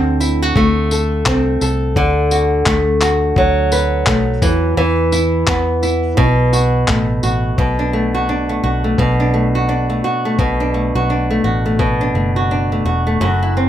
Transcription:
Already playing: fingered electric bass D2, nylon-string guitar D3 A3 C4 F#4
0.20 nylon-string guitar E4, tambourine
0.42 nylon-string guitar F#4
0.56 fingered electric bass D2, nylon-string guitar A3, kick
0.91 nylon-string guitar A4, tambourine
1.26 fingered electric bass C2, nylon-string guitar C4, kick, clap
1.61 fingered electric bass C2, nylon-string guitar A4, tambourine
1.96 fingered electric bass D2, nylon-string guitar D3, kick
2.31 nylon-string guitar F#4, tambourine
2.66 fingered electric bass D2, nylon-string guitar A3, kick, clap
3.01 nylon-string guitar F#4, clap, tambourine
3.36 fingered electric bass D2, nylon-string guitar F#3, kick
3.72 nylon-string guitar B4, tambourine
4.06 fingered electric bass B1, nylon-string guitar A3, kick, clap
4.42 fingered electric bass E2, nylon-string guitar E3, kick, tambourine
4.77 fingered electric bass E2, nylon-string guitar E3
5.12 nylon-string guitar E4, tambourine
5.47 fingered electric bass E2, nylon-string guitar B3, kick, clap
5.83 nylon-string guitar E4, tambourine
6.17 fingered electric bass B1, nylon-string guitar B2, kick
6.53 nylon-string guitar F#4, tambourine
6.88 fingered electric bass A1, nylon-string guitar A3, kick, clap
7.23 fingered electric bass A1, nylon-string guitar F#4, tambourine
7.58 fingered electric bass B1, nylon-string guitar B2, kick
7.79 nylon-string guitar D4
7.93 nylon-string guitar A3
8.14 nylon-string guitar F#4
8.29 nylon-string guitar D4
8.49 nylon-string guitar A3
8.63 fingered electric bass B1, nylon-string guitar F#4
8.84 nylon-string guitar A3
8.98 fingered electric bass B1, nylon-string guitar B2, kick
9.20 nylon-string guitar D4
9.34 nylon-string guitar A3
9.55 nylon-string guitar F#4
9.69 nylon-string guitar D4
9.90 nylon-string guitar A3
10.04 nylon-string guitar F#4
10.25 nylon-string guitar A3
10.39 fingered electric bass B1, nylon-string guitar B2, kick
10.60 nylon-string guitar D4
10.74 nylon-string guitar A3
10.95 fingered electric bass B1, nylon-string guitar F#4
11.10 nylon-string guitar D4
11.30 nylon-string guitar A3
11.44 fingered electric bass A1, nylon-string guitar F#4
11.66 nylon-string guitar A3
11.79 nylon-string guitar B2, kick
12.01 nylon-string guitar D4
12.14 fingered electric bass F#1, nylon-string guitar A3
12.36 nylon-string guitar F#4
12.51 nylon-string guitar D4
12.72 nylon-string guitar A3
12.85 fingered electric bass E1, nylon-string guitar F#4
13.07 nylon-string guitar A3
13.21 fingered electric bass F#1, nylon-string guitar F#2 F#4
13.43 nylon-string guitar E4
13.57 nylon-string guitar C4

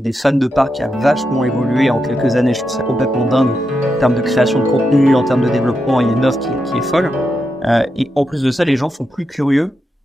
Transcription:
0.51 bassoon D2, french horn F#4, marimba A4 D5
0.80 marimba A4
0.93 harp A3
1.07 harp F#3
1.21 marimba D4
1.35 marimba C#5
1.48 harp D3, marimba C#4 E5
1.62 harp E3
1.75 harp D3, marimba A5
1.90 marimba F#4
2.03 harp C#3, marimba A4
2.17 bassoon F#2, french horn A4, marimba C#5 E5
2.45 marimba A4
2.59 harp C#4
2.72 harp A3
2.86 marimba E4
3.00 marimba C#5
3.14 harp E3, marimba C#4 F#5
3.27 harp F#3
3.41 harp E3, marimba C#6
3.55 marimba A4
3.68 harp C#3, marimba A4
3.82 bassoon A2, harp E3, french horn C#4, marimba B4 C#5
4.10 harp E3, marimba A4
4.23 harp B3
4.37 harp A3, marimba C#5
4.51 harp E3, marimba E4
4.65 marimba B4
4.79 harp E3, marimba C#4 E5
4.92 harp F#3
5.06 harp E3, marimba F#4 A5
5.20 marimba A4
5.34 harp C#3, marimba A4
5.47 bassoon C#2, harp E3, french horn E4, marimba C#5 E5
5.75 harp E3, marimba G#4
5.89 harp C#4
6.03 harp G#3, marimba E5
6.16 harp E3, marimba E4
6.30 marimba C#5
6.44 harp E3, marimba C#4 F#5
6.58 harp F#3
6.71 harp E3, marimba F#4 C#6
6.86 marimba G#4
7.00 harp C#3, marimba G#4
7.13 bassoon D2, harp E3, marimba E4 D5

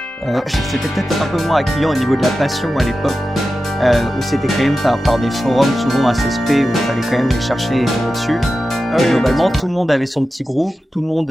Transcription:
Already playing: clean electric guitar G3 C4 G4
0.00 clean electric guitar C5
0.26 clean electric guitar C4
0.54 fingered electric bass G1, clean electric guitar G3, ambient pad A#4 D5 G5 D6, glockenspiel G6, kick, crash
0.82 clean electric guitar D4, closed hi-hat
1.10 clean electric guitar G3, glockenspiel F6, snare, closed hi-hat
1.38 clean electric guitar G4, glockenspiel G6, closed hi-hat
1.67 clean electric guitar D4, glockenspiel A#6, kick, closed hi-hat
1.95 clean electric guitar G4, closed hi-hat
2.23 clean electric guitar A#4, glockenspiel G6, snare, closed hi-hat
2.51 clean electric guitar D4, glockenspiel A6, closed hi-hat
2.79 fingered electric bass G1, clean electric guitar G3, glockenspiel G6, kick, closed hi-hat
3.08 clean electric guitar D4, closed hi-hat
3.36 clean electric guitar G3, glockenspiel F6, snare, closed hi-hat
3.64 clean electric guitar G4, glockenspiel G6, closed hi-hat
3.93 clean electric guitar D4, glockenspiel G6, kick, closed hi-hat
4.21 clean electric guitar G4, closed hi-hat
4.49 clean electric guitar A#4, glockenspiel A#6, snare, closed hi-hat
4.77 clean electric guitar D4, glockenspiel G6, closed hi-hat
5.05 fingered electric bass A#1, clean electric guitar A#2, ambient pad A#4 F5, glockenspiel G6, kick, closed hi-hat
5.34 clean electric guitar F3, closed hi-hat
5.62 clean electric guitar A#3, glockenspiel F6, snare, closed hi-hat
5.90 clean electric guitar F4, glockenspiel G6, closed hi-hat
6.18 clean electric guitar D4, glockenspiel A#6, kick, closed hi-hat
6.46 clean electric guitar F4, closed hi-hat
6.74 clean electric guitar A#4, glockenspiel G6, snare, closed hi-hat
7.02 clean electric guitar D4, glockenspiel A6, closed hi-hat
7.30 fingered electric bass A#1, clean electric guitar A#2, ambient pad G5, glockenspiel G6, kick, closed hi-hat
7.59 clean electric guitar F3, closed hi-hat
7.87 clean electric guitar A#3, glockenspiel F6, snare, closed hi-hat
8.14 clean electric guitar F4, glockenspiel G6, closed hi-hat
8.43 clean electric guitar D4, glockenspiel F6, kick, closed hi-hat
8.70 clean electric guitar F4, closed hi-hat
8.98 clean electric guitar A#4, glockenspiel A#6, snare, closed hi-hat
9.26 clean electric guitar D4, glockenspiel G6, kick, closed hi-hat
9.53 fingered electric bass D#2, clean electric guitar D#3, ambient pad A#4 D#5 G5 D#6, glockenspiel G6, kick, closed hi-hat

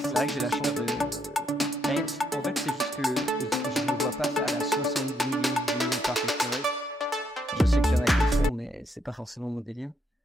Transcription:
0.04 synth arpeggio sound D4, closed hi-hat
0.16 synth arpeggio sound A4, open hi-hat, low woodblock
0.28 snare, closed hi-hat
0.40 synth arpeggio sound D4, closed hi-hat
0.52 synth arpeggio sound A4, closed hi-hat, low woodblock
0.64 synth arpeggio sound D4, snare, open hi-hat
0.76 synth arpeggio sound A4, closed hi-hat
0.88 synth arpeggio sound A4, snare, closed hi-hat
1.00 synth arpeggio sound D4, closed hi-hat, low woodblock
1.12 open hi-hat
1.24 closed hi-hat
1.36 closed hi-hat, low woodblock
1.48 synth arpeggio sound D4, closed hi-hat, mid tom
1.60 synth arpeggio sound D4, snare, open hi-hat, mid tom
1.72 closed hi-hat
1.84 synth arpeggio sound D4, snare, closed hi-hat, low woodblock
1.96 synth arpeggio sound E4, closed hi-hat
2.08 open hi-hat, mid tom
2.20 closed hi-hat, low woodblock
2.32 synth arpeggio sound A4, closed hi-hat
2.44 synth arpeggio sound D4, closed hi-hat
2.56 snare, open hi-hat
2.68 closed hi-hat, mid tom, low woodblock
2.80 synth arpeggio sound D5, snare, closed hi-hat
2.92 closed hi-hat, mid tom
3.04 open hi-hat, low woodblock
3.16 synth arpeggio sound D4, snare, closed hi-hat
3.28 synth arpeggio sound A4, closed hi-hat
3.40 closed hi-hat
3.52 synth arpeggio sound C4, snare, open hi-hat, low woodblock
3.64 synth arpeggio sound D5, closed hi-hat
3.76 synth arpeggio sound D4, snare, closed hi-hat
3.88 synth arpeggio sound D4, closed hi-hat, low woodblock
4.00 synth arpeggio sound A4, snare, open hi-hat
4.12 closed hi-hat
4.24 synth arpeggio sound D4, snare, closed hi-hat
4.36 synth arpeggio sound A4, closed hi-hat, low woodblock
4.48 synth arpeggio sound D4, snare, open hi-hat
4.60 synth arpeggio sound A4, closed hi-hat
4.72 synth arpeggio sound A4, snare, closed hi-hat, low woodblock
4.84 synth arpeggio sound D4, closed hi-hat
4.96 snare, open hi-hat
5.08 closed hi-hat
5.20 snare, closed hi-hat, low woodblock
5.32 synth arpeggio sound D4, closed hi-hat, mid tom
5.44 synth arpeggio sound D4, snare, open hi-hat, mid tom
5.56 closed hi-hat, low woodblock
5.68 synth arpeggio sound D4, snare, closed hi-hat
5.80 synth arpeggio sound E4, snare, closed hi-hat
5.92 snare, open hi-hat, mid tom
6.04 snare, closed hi-hat, low woodblock
6.16 synth arpeggio sound A4, snare, closed hi-hat
6.28 synth arpeggio sound D4, snare, closed hi-hat
6.40 snare, open hi-hat, low woodblock
6.52 snare, closed hi-hat, mid tom
6.64 synth arpeggio sound D5
7.01 synth arpeggio sound D4
7.12 synth arpeggio sound A4
7.36 synth arpeggio sound C4
7.49 synth arpeggio sound D5
7.60 synth arpeggio sound D4, kick, closed hi-hat
7.73 synth arpeggio sound D4
7.84 analog synth bass D2, synth arpeggio sound A4, open hi-hat, low woodblock
7.96 closed hi-hat
8.08 synth arpeggio sound D4, kick, clap, closed hi-hat
8.20 synth arpeggio sound A4, closed hi-hat, low woodblock
8.32 analog synth bass D1, synth arpeggio sound D4, open hi-hat
8.44 synth arpeggio sound A4, closed hi-hat

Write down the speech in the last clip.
C'est vrai que j'ai la chance de... Mais en fait, c'est juste que je, je me vois pas faire la 70 millième vidéo au parc Astérix. Je sais qu'il y en a qui le font, mais c'est pas forcément mon délire.